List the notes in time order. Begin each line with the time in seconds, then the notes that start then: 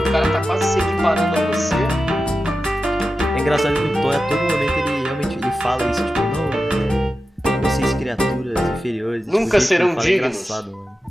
Already playing: C2 A#4
0.05 G3 G4 G5, high conga, high timbale, maracas
0.24 G2 E4 E5 E6, high conga, low conga, high timbale, maracas
0.37 G4
0.43 A4, maracas
0.61 G3 G4 G5, high conga, high timbale, maracas
0.79 F2 G4, high conga, high timbale, low timbale, maracas
0.98 F4 F5 F6, high conga, maracas
1.16 F3 F4 F5, high conga, high timbale, maracas
1.34 A3 D#4 A4 A5, high conga, high timbale, maracas
1.53 high conga, high timbale, maracas
1.71 C2 A#3 D4 A#4 A#5, low conga, high timbale, maracas
1.89 E4, low conga, high timbale, maracas
2.07 A1 G3 G4 G5, low conga, high timbale
2.26 G1, low conga, maracas
2.45 D4 D5 D6, low conga, high timbale, maracas
2.63 G4, high conga, high timbale, maracas
2.82 D4 F4 D5, high conga, high timbale, maracas
3.00 high conga, high timbale, maracas
3.14 F4
3.19 D2 G3 G4, high conga, high timbale, maracas
3.38 A#3 A#4, high conga, maracas
3.56 D4 A4 D5, high conga, high timbale
3.75 A1, high conga, high timbale, low timbale, maracas
3.94 G4 A#4 G5, high conga, maracas
4.12 G3 G4 C5, high timbale, maracas
4.30 E4 E5, high conga, high timbale, maracas
4.49 high conga, high timbale, maracas
4.68 E2 G4 G5, high conga, high timbale, maracas
4.86 high conga, high timbale, maracas
5.05 C4 C5, high conga, high timbale
5.23 D2, high conga, low timbale, maracas
5.42 G4 G5, high timbale, maracas
5.60 G4, high conga, high timbale, maracas
5.79 D4 F4 D5, high conga, high timbale, maracas
5.97 high conga, high timbale, maracas
6.15 A1 G3 G4, high conga, high timbale, maracas
6.34 C4 C5, high conga, maracas
6.52 D4 A4 D5, high conga, high timbale
6.71 C2, high conga, high timbale, low timbale, maracas
6.89 G4 A#4 G5, high conga, maracas
7.44 C2 G4 A#4 C5, high conga, high timbale, maracas
7.63 C2 G4 A#4 C5, high conga, high timbale, maracas
7.82 C2 G4 A#4 C5, high conga, high timbale, maracas
8.18 C2 G4 A#4 C5, high conga, high timbale, maracas
8.55 F1 F3 C4 D#4 F4 G4 A4, low conga, low timbale, maracas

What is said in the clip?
O cara tá quase se equiparando a você. É engraçado que o Thor, a todo momento, ele realmente ele fala isso, tipo, não, é. Vocês criaturas inferiores. Nunca serão é dignos.